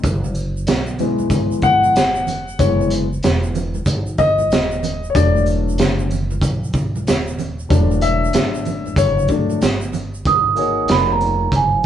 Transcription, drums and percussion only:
0.04 kick, closed hi-hat, shaker
0.24 high conga, shaker
0.35 shaker
0.57 shaker
0.67 snare, closed hi-hat, low conga, shaker
0.86 shaker
0.99 low conga, shaker
1.19 high conga, shaker
1.30 kick, closed hi-hat, shaker
1.51 shaker
1.62 kick, shaker
1.83 high conga, shaker
1.96 snare, closed hi-hat, shaker
2.15 shaker
2.27 closed hi-hat, low conga, shaker
2.48 shaker
2.59 kick, closed hi-hat, shaker
2.81 high conga, shaker
2.90 closed hi-hat, shaker
2.92 shaker
3.13 shaker
3.23 snare, closed hi-hat, low conga, shaker
3.43 shaker
3.55 low conga, shaker
3.74 high conga, shaker
3.86 kick, closed hi-hat, shaker
4.07 shaker
4.18 kick, shaker
4.39 high conga, shaker
4.51 snare, closed hi-hat, shaker
4.71 shaker
4.83 closed hi-hat, low conga, shaker
5.04 shaker
5.15 kick, closed hi-hat, shaker
5.36 high conga, shaker
5.46 shaker
5.69 shaker
5.78 snare, closed hi-hat, low conga, shaker
5.99 shaker
6.10 low conga, shaker
6.12 shaker
6.31 high conga, shaker
6.42 kick, closed hi-hat, shaker
6.64 shaker
6.73 kick, shaker
6.75 shaker
6.96 high conga, shaker
7.07 snare, closed hi-hat, shaker
7.27 shaker
7.39 low conga, shaker
7.59 shaker
7.70 kick, closed hi-hat, shaker
7.91 high conga, shaker
8.01 closed hi-hat, high conga, shaker
8.03 shaker
8.24 shaker
8.33 snare, closed hi-hat, low conga, shaker
8.54 shaker
8.65 low conga, shaker
8.86 high conga, shaker
8.96 kick, closed hi-hat, shaker
9.19 shaker
9.28 kick, shaker
9.30 shaker
9.50 high conga, shaker
9.62 snare, closed hi-hat, shaker
9.81 shaker
9.93 low conga, shaker
10.14 shaker
10.25 kick, closed hi-hat
10.56 shaker
10.88 snare, closed hi-hat
11.21 shaker
11.52 kick, closed hi-hat

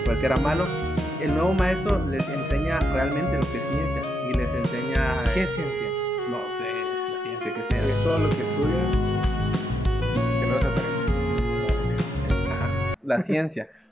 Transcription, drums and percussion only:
0.06 kick, closed hi-hat
0.36 kick, closed hi-hat
0.67 closed hi-hat
0.97 snare, closed hi-hat
1.28 closed hi-hat
1.59 kick, closed hi-hat
1.89 kick, closed hi-hat
2.20 snare, closed hi-hat
2.50 kick, closed hi-hat
2.81 kick, closed hi-hat
3.12 closed hi-hat
3.42 snare, closed hi-hat
3.73 closed hi-hat
4.04 closed hi-hat
4.34 kick, closed hi-hat
4.64 snare, closed hi-hat
4.95 kick, closed hi-hat
5.26 kick, crash
7.71 kick, crash
8.01 closed hi-hat
8.32 snare, clap, closed hi-hat
8.47 closed hi-hat
8.62 closed hi-hat
8.93 kick, closed hi-hat
9.24 kick, clap, closed hi-hat
9.39 closed hi-hat
9.54 snare, clap, closed hi-hat
9.85 kick, open hi-hat
10.16 closed hi-hat
10.47 closed hi-hat
10.61 kick
10.77 snare, clap, closed hi-hat
10.92 closed hi-hat
11.07 kick, closed hi-hat
11.38 kick, closed hi-hat
11.69 kick, clap, closed hi-hat
11.99 snare, clap, closed hi-hat
12.30 kick, open hi-hat
12.61 closed hi-hat

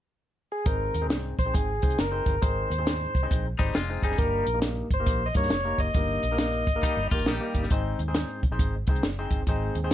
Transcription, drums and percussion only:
0.66 kick, closed hi-hat
0.94 closed hi-hat
1.10 snare, closed hi-hat
1.39 kick, closed hi-hat
1.55 kick, closed hi-hat
1.82 kick, closed hi-hat
1.90 closed hi-hat
1.98 snare, closed hi-hat
2.26 kick, closed hi-hat
2.42 kick, closed hi-hat
2.71 closed hi-hat
2.87 snare, closed hi-hat
3.15 kick, closed hi-hat
3.31 kick, closed hi-hat
3.59 kick, closed hi-hat
3.75 snare, closed hi-hat
4.03 kick, closed hi-hat
4.12 snare
4.18 kick, closed hi-hat
4.47 closed hi-hat
4.62 snare, closed hi-hat
4.91 kick, closed hi-hat
5.06 kick, closed hi-hat
5.34 kick, closed hi-hat
5.43 snare
5.50 snare, closed hi-hat
5.78 kick, closed hi-hat
5.94 kick, closed hi-hat
6.23 closed hi-hat
6.38 snare, closed hi-hat
6.53 closed hi-hat
6.67 kick, closed hi-hat
6.83 kick, closed hi-hat
7.11 kick, closed hi-hat
7.19 closed hi-hat
7.26 snare, closed hi-hat
7.54 kick, closed hi-hat
7.63 snare
7.70 kick, closed hi-hat
7.99 closed hi-hat
8.14 snare, closed hi-hat
8.43 kick, closed hi-hat
8.59 kick, closed hi-hat
8.87 kick, closed hi-hat
8.95 closed hi-hat
9.03 snare, closed hi-hat
9.31 kick, closed hi-hat
9.47 kick, closed hi-hat
9.75 closed hi-hat

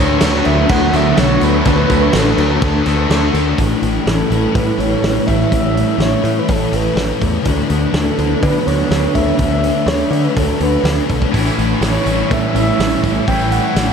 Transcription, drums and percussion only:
0.21 snare, tambourine, crash
0.33 snare
0.45 crash
0.69 kick, tambourine, crash
0.93 tambourine, crash
1.17 snare, tambourine, crash
1.41 tambourine, crash
1.65 kick, tambourine, crash
1.90 kick, tambourine, crash
2.13 snare, tambourine, crash
2.38 tambourine, crash
2.62 kick, tambourine, crash
2.86 snare, tambourine, crash
3.11 snare, tambourine, crash
3.35 tambourine, crash
3.58 kick, open hi-hat
3.83 open hi-hat
4.07 snare, open hi-hat
4.32 open hi-hat
4.55 kick, open hi-hat
4.80 open hi-hat
5.04 snare, open hi-hat
5.28 kick, open hi-hat
5.52 kick, open hi-hat
5.77 open hi-hat
6.00 snare, open hi-hat
6.25 open hi-hat
6.48 kick, open hi-hat
6.73 open hi-hat
6.97 snare, open hi-hat
7.21 kick, open hi-hat
7.45 kick, open hi-hat
7.70 open hi-hat
7.94 snare, open hi-hat
8.19 open hi-hat
8.43 kick, open hi-hat
8.68 open hi-hat
8.91 snare, open hi-hat
9.15 kick, open hi-hat
9.39 kick, open hi-hat
9.64 open hi-hat
9.88 snare, open hi-hat
10.13 open hi-hat
10.37 kick, open hi-hat
10.61 open hi-hat
10.85 snare, open hi-hat
11.10 kick, open hi-hat
11.22 kick
11.34 kick, open hi-hat
11.47 tambourine
11.59 open hi-hat, tambourine
11.82 snare, open hi-hat, tambourine
12.06 open hi-hat, tambourine
12.19 tambourine
12.31 kick, open hi-hat, tambourine
12.56 open hi-hat, tambourine
12.80 snare, open hi-hat, tambourine
13.04 kick, open hi-hat, tambourine
13.28 kick, open hi-hat
13.39 tambourine
13.52 open hi-hat, tambourine
13.76 snare, open hi-hat, tambourine

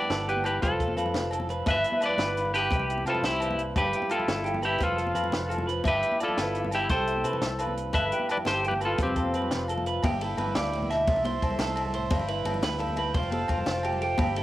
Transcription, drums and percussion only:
0.02 low conga
0.10 snare, closed hi-hat, muted conga
0.28 closed hi-hat
0.36 high conga
0.44 closed hi-hat, low conga, low agogo
0.54 low conga
0.62 kick, closed hi-hat, muted conga
0.70 low conga
0.80 kick, closed hi-hat
0.88 high conga
0.97 closed hi-hat, low agogo
1.06 low conga
1.14 snare, closed hi-hat, muted conga
1.31 closed hi-hat, low conga, low agogo
1.40 high conga, low conga
1.49 closed hi-hat, low conga
1.66 kick, closed hi-hat, muted conga, low agogo
1.75 low conga
1.84 closed hi-hat
1.92 high conga, low conga
2.01 closed hi-hat, low agogo
2.09 low conga
2.18 snare, closed hi-hat, muted conga
2.37 closed hi-hat
2.45 low conga
2.54 snare, closed hi-hat, low agogo
2.71 kick, closed hi-hat, muted conga
2.79 low conga
2.90 closed hi-hat
2.98 high conga
3.06 closed hi-hat, low agogo
3.15 low conga
3.24 snare, closed hi-hat, muted conga
3.40 closed hi-hat, low conga, low agogo
3.51 high conga, low conga
3.59 closed hi-hat
3.76 kick, closed hi-hat, muted conga, low agogo
3.85 low conga
3.93 closed hi-hat
4.02 high conga, low conga
4.10 closed hi-hat, low agogo
4.20 low conga
4.28 snare, closed hi-hat, muted conga
4.46 closed hi-hat
4.54 high conga, low conga
4.62 closed hi-hat, low agogo
4.80 kick, closed hi-hat, muted conga
4.89 low conga
4.98 closed hi-hat
5.07 high conga
5.15 closed hi-hat, low agogo
5.24 low conga
5.32 snare, closed hi-hat, muted conga
5.49 closed hi-hat, low conga, low agogo
5.58 high conga, low conga
5.69 closed hi-hat
5.84 kick, closed hi-hat, muted conga, low agogo
5.93 low conga
6.03 closed hi-hat
6.12 high conga, low conga
6.20 closed hi-hat, low agogo
6.29 low conga
6.37 snare, closed hi-hat, muted conga
6.55 closed hi-hat
6.64 high conga, low conga
6.71 snare, closed hi-hat, low agogo
6.89 kick, closed hi-hat, muted conga
6.99 low conga
7.07 closed hi-hat
7.16 high conga
7.24 closed hi-hat, low agogo
7.33 low conga
7.42 snare, closed hi-hat, muted conga
7.59 closed hi-hat, low conga, low agogo
7.67 high conga, low conga
7.77 closed hi-hat
7.93 kick, closed hi-hat, muted conga, low agogo
8.02 low conga
8.12 closed hi-hat
8.20 high conga, low conga
8.29 closed hi-hat, low agogo
8.37 low conga
8.45 snare, closed hi-hat, muted conga, low conga
8.63 closed hi-hat, low conga
8.71 high conga, low conga
8.81 closed hi-hat, low agogo
8.98 kick, closed hi-hat, muted conga
9.07 low conga
9.16 kick, closed hi-hat
9.25 high conga
9.34 closed hi-hat, low agogo
9.42 low conga
9.51 snare, closed hi-hat, muted conga
9.68 closed hi-hat, low agogo
9.78 high conga, low conga
9.86 closed hi-hat
9.96 low conga
10.03 kick, ride, muted conga, high conga, low agogo
10.13 low conga
10.21 ride
10.31 low conga
10.37 ride, high conga, low agogo
10.48 low conga
10.55 snare, ride, muted conga
10.73 ride, low conga
10.82 high conga, low conga
10.91 snare, ride, low agogo
11.08 kick, ride, muted conga
11.16 low conga
11.25 ride, high conga
11.42 kick, ride, low agogo
11.51 low conga
11.59 snare, ride, muted conga
11.68 high conga
11.76 ride, low agogo
11.85 low conga
11.94 ride, low conga
12.10 kick, ride, muted conga, high conga, low agogo
12.19 low conga
12.28 ride
12.37 low conga
12.45 ride, high conga, low agogo
12.54 low conga
12.63 snare, ride, muted conga
12.80 ride, low conga
12.88 high conga, low conga
12.97 ride, low agogo
13.14 kick, ride, muted conga
13.23 low conga
13.32 ride, high conga
13.48 kick, ride, low agogo
13.58 low conga
13.66 snare, ride, muted conga
13.83 ride, low agogo
13.93 low conga
14.01 ride, low conga
14.18 kick, ride, muted conga, high conga, low agogo
14.27 low conga
14.36 ride

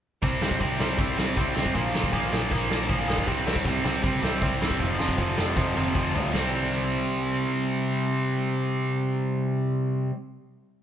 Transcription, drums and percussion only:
0.22 kick, open hi-hat
0.42 snare
0.51 kick
0.61 kick, open hi-hat
0.80 snare
0.98 kick, open hi-hat
1.19 snare
1.37 kick, open hi-hat
1.57 snare
1.66 kick
1.75 kick, open hi-hat
1.95 snare
2.04 kick
2.13 kick, open hi-hat
2.33 snare
2.51 kick, open hi-hat
2.71 snare
2.89 kick, open hi-hat
3.10 snare
3.18 kick
3.28 kick, crash
3.48 snare
3.56 kick
3.65 kick, open hi-hat
3.86 snare
4.04 kick, open hi-hat
4.24 snare
4.42 kick, open hi-hat
4.62 snare
4.71 kick
4.80 kick, open hi-hat
5.00 snare
5.09 kick
5.18 kick, open hi-hat
5.38 snare
5.57 kick, snare
5.76 high tom
5.95 kick, mid tom
6.14 floor tom
6.33 snare, china

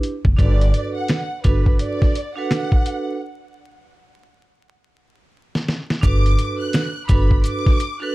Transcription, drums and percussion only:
0.03 closed hi-hat
0.25 kick
0.39 kick, closed hi-hat
0.61 closed hi-hat
0.74 closed hi-hat
1.08 snare, closed hi-hat
1.44 kick, closed hi-hat
1.66 kick
1.79 closed hi-hat
2.02 kick, snare
2.15 closed hi-hat
2.51 snare, closed hi-hat
2.72 kick
2.86 closed hi-hat
5.55 snare
5.68 snare
5.90 snare
6.03 kick, closed hi-hat, maracas
6.26 closed hi-hat
6.38 closed hi-hat, maracas
6.73 snare, closed hi-hat, maracas
7.09 kick, closed hi-hat, maracas
7.31 kick
7.44 closed hi-hat, maracas
7.66 kick, snare
7.80 closed hi-hat, maracas

